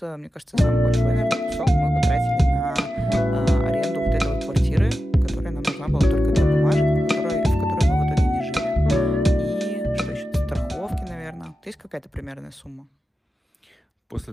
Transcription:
0.54 A#3 C4, closed hi-hat
0.59 A#1 D4 F4 D5, kick
0.64 A4
0.94 E5, closed hi-hat
1.31 cross-stick, closed hi-hat
1.52 muted upright bass stroke, closed hi-hat
1.63 G5
1.67 D2 F5, kick, closed hi-hat
2.03 A#1, kick, closed hi-hat
2.40 C2, kick, closed hi-hat
2.70 D#5
2.76 E5, muted upright bass stroke, cross-stick, closed hi-hat
2.98 A#1
3.08 G3 C#4
3.12 A1 E4 F#4, cross-stick, closed hi-hat
3.17 B4
3.47 E5, kick, closed hi-hat
3.83 closed hi-hat
4.06 A1
4.20 cross-stick, closed hi-hat
4.41 closed hi-hat
4.56 B1, kick, closed hi-hat
4.77 A2, kick
4.91 closed hi-hat
5.14 kick
5.28 A1, closed hi-hat
5.65 cross-stick, closed hi-hat
5.88 C#2
5.99 A1 G3 C#4 E4 F#4, kick, closed hi-hat
6.03 C#5, cross-stick
6.32 A3 D4, closed hi-hat
6.37 D2 E4 F#4 D5, kick
6.42 D5
6.72 E5, closed hi-hat
6.96 E5
7.09 cross-stick, closed hi-hat
7.30 muted upright bass stroke, closed hi-hat
7.45 F#2 A5, kick, closed hi-hat
7.81 D2 F#5, kick, closed hi-hat
8.17 E2, kick, closed hi-hat
8.40 E5
8.54 muted upright bass stroke, cross-stick, closed hi-hat
8.76 D2
8.86 A3 D4, closed hi-hat
8.90 B1 E4 F#4 C#5, cross-stick
8.96 D5
9.12 D5
9.25 kick, closed hi-hat
9.61 closed hi-hat
9.85 B1
9.98 cross-stick, closed hi-hat
10.34 C#2 D5, kick, closed hi-hat
10.55 B2 E5, kick, closed hi-hat
10.70 F#5, closed hi-hat
10.92 kick
11.07 B1, closed hi-hat
11.29 G5
11.43 A5, cross-stick, closed hi-hat
11.66 D2
11.79 F#1 B5, kick, cross-stick, closed hi-hat
12.03 cross-stick

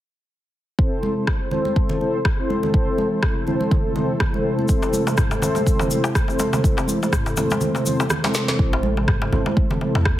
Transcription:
0.79 C3 E3 A3 C4 E4 A4 C5, kick
1.03 high conga
1.17 C4 E4 A4 C5
1.27 kick, cross-stick
1.51 C4 E4 A4 C5, high conga, low conga
1.65 high conga
1.76 kick
1.89 low conga
2.01 C4 E4 A4 C5, high conga
2.25 kick, cross-stick
2.39 C4 E4 A4 C5
2.50 high conga
2.63 low conga
2.74 C4 E4 A4 C5, kick
2.98 high conga
3.12 C4 E4 A4 C5
3.23 kick, cross-stick
3.47 C4 E4 A4 C5, high conga, low conga
3.60 high conga
3.71 kick, low conga
3.96 C4 E4 A4 C5, high conga, low conga
4.20 kick, cross-stick, low conga
4.34 C4 E4 A4 C5, high conga
4.59 high conga
4.68 C4 E4 A4 C5, kick, shaker
4.82 darbuka ka, darbuka tek, shaker
4.93 high conga, shaker
5.07 C4 E4 A4 C5, darbuka tek, shaker
5.17 kick, cross-stick, darbuka dum, shaker
5.31 darbuka tek, shaker
5.42 C4 E4 A4 C5, darbuka ka, high conga, low conga, shaker
5.55 darbuka tek, high conga, shaker
5.67 kick, shaker
5.79 darbuka tek, low conga, shaker
5.91 C4 E4 A4 C5, high conga, shaker
6.04 darbuka ka, darbuka tek, shaker
6.15 kick, cross-stick, shaker
6.28 C4 E4 A4 C5, darbuka tek, shaker
6.39 darbuka ka, high conga, shaker
6.53 darbuka tek, low conga, shaker
6.64 C4 E4 A4 C5, kick, shaker
6.77 darbuka ka, darbuka tek, shaker
6.88 high conga, shaker
7.02 C4 E4 A4 C5, darbuka tek, shaker
7.12 kick, cross-stick, darbuka dum, shaker
7.26 darbuka tek, shaker
7.37 C4 E4 A4 C5, darbuka ka, high conga, low conga, shaker
7.50 high conga, darbuka tek, shaker
7.61 low conga, shaker
7.75 darbuka ka, darbuka tek, shaker
7.86 C4 E4 A4 C5, high conga, low conga, shaker
8.00 darbuka tek, shaker
8.10 cross-stick, low conga, shaker
8.24 C4 E4 A4 C5, snare, high conga, darbuka tek, shaker
8.34 snare, shaker
8.48 snare, darbuka tek, high conga, shaker
8.59 A1 C3 E3 A3 C4 E4 A4 C5, kick
8.73 darbuka ka, darbuka tek
8.83 high conga
8.97 C4 E4 A4 C5, darbuka tek
9.08 kick, cross-stick, darbuka dum
9.22 darbuka tek
9.32 G1 C4 E4 A4 C5, darbuka ka, high conga, low conga
9.46 high conga, darbuka tek
9.57 kick
9.71 darbuka tek, low conga
9.81 C4 E4 A4 C5, darbuka ka, high conga
9.95 E2, darbuka tek
10.05 kick, cross-stick

